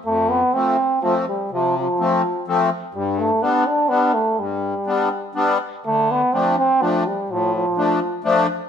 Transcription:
X:1
M:3/4
L:1/8
Q:1/4=124
K:Flyd
V:1 name="Accordion"
F,,2 [F,A,C] z [F,A,C] z | C,2 [F,A,C] z [F,A,C] z | G,,2 [G,B,D] z [G,B,D] z | G,,2 [G,B,D] z [G,B,D] z |
D,2 [F,A,D] z [F,A,D] z | A,,2 [F,A,D] z [F,A,D] z |]
V:2 name="Euphonium"
A, B, C2 F, G, | F, F,3 z2 | G, A, B, D B, A, | G,4 z2 |
A, B, C C F, G, | F, F,3 z2 |]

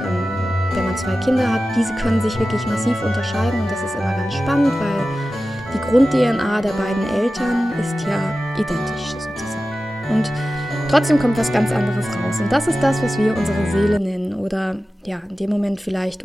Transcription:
X:1
M:3/4
L:1/16
Q:1/4=90
K:D
V:1 name="Oboe"
e6 f2 g2 a f | e6 f a g b a2 | g a g f e2 d B c2 e2 | e3 z d4 F2 A2 |
e2 d6 c2 B2 | A2 B4 A2 D2 F2 | c2 A6 ^G2 F2 |]
V:2 name="Violin"
B4 A2 G2 E4 | B2 A2 c4 d4 | B8 A4 | F4 B2 A2 G2 F2 |
A4 F2 D2 E4 | F4 D2 E2 F4 | E4 F4 E4 |]
V:3 name="Harpsichord"
z4 [B,GB]4 [CEA]4 | z4 [CEA]4 [DFA]4 | z4 [DEB]4 [A,EA]4 | z4 [A,FA]4 [A,FA]4 |
z4 [A,FA]4 [A,EG]4 | z4 [A,DF]4 [A,DF]4 | z4 [A,CE]4 [B,DE]4 |]
V:4 name="Harpsichord" clef=bass
G,,2 F,,2 E,,2 G,,2 A,,2 A,2 | G,,2 B,,2 A,,2 G,,2 F,,2 F,2 | G,,2 C,2 E,2 C,2 A,,2 E,,2 | D,2 F,2 G,2 A,2 F,2 E,2 |
D,4 D,,4 A,,4 | D,4 C,4 B,,4 | A,,4 C,4 E,,4 |]
V:5 name="Cello" clef=bass
G,,2 F,,2 E,,2 G,,2 A,,2 A,2 | G,,2 B,,2 A,,2 G,,2 F,,2 F,2 | G,,2 C,2 E,2 C,2 A,,2 E,,2 | D,2 F,2 G,2 A,2 F,2 E,2 |
D,4 D,,4 A,,4 | D,4 C,4 B,,4 | A,,4 C,4 E,,4 |]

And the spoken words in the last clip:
Ähm, wenn man zwei Kinder hat, diese können sich wirklich massiv unterscheiden und das ist immer ganz spannend, weil die Grund-DNA der beiden Eltern ist ja identisch sozusagen. Und trotzdem kommt was ganz anderes raus. Und das ist das, was wir unsere Seele nennen oder ja, in dem Moment vielleicht